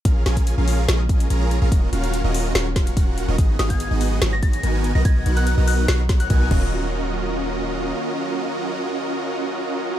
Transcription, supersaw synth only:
X:1
M:4/4
L:1/16
Q:1/4=144
K:Ebm
V:1 name="Supersaw synth"
[DFABf]2 [DFABa]3 [DFABf]3 [DFABe]4 [DFABb]3 [DFABf] | [DFGBe]2 [DFGBf]3 [DFGBe]3 [DFGBd]4 [DFGBg]3 [DFGBe] | [CEGAe]2 [CEGAf]3 [CEGAe]3 [CEGAd]4 [CEGBa]3 [=B,^D^F^A^d] | [=B,^D^F^A^d]2 [B,DFA^f]3 [B,DFAd]3 [B,DFA_d]4 [B,^DFA_a]2 [_D=FG_Be]2- |
[DFGBe]16- | [DFGBe]16 |]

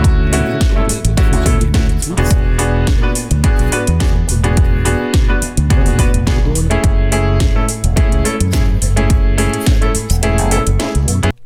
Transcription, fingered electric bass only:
X:1
M:4/4
L:1/16
Q:"Swing 16ths" 1/4=106
K:F#m
V:1 name="Fingered electric bass" clef=bass
D,,3 z4 A,,,2 D,, D,, D,,3 z E,,, | z6 z D,, z B,,, z E,,3 E,,,2- | E,,,3 z4 D,,2 E,,, z E,,, D,, B,,, E,,, z | F,,,4- F,,, z2 E,,, z C,, z F,,3 F,,,2- |
F,,,3 z4 E,,,2 F,,, z F,,, z C,, F,, F,, |]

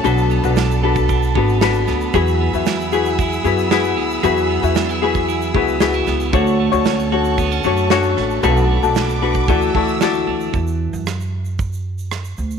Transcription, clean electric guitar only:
X:1
M:4/4
L:1/16
Q:1/4=114
K:Emix
V:1 name="Clean electric guitar"
[F,A]2 B,2 D2 A2 D2 B,2 D2 B,2 | [F,G]2 B,2 E2 G2 E2 B,2 E2 B,2 | [F,G]2 B,2 D E G2 E2 B,2 D E B,2 | [A,F]2 A,2 C2 F2 B, C A,2 C2 A,2 |
[A,F]2 A,2 D2 F2 E,2 A,2 D2 A,2 | z16 |]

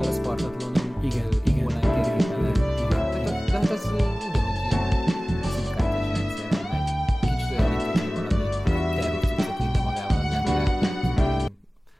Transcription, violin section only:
X:1
M:4/4
L:1/8
Q:"Swing 16ths" 1/4=83
K:Em
V:1 name="Violin section"
z6 z d | e f d a4 d | e2 g2 f e2 d | e2 g2 f f2 g |]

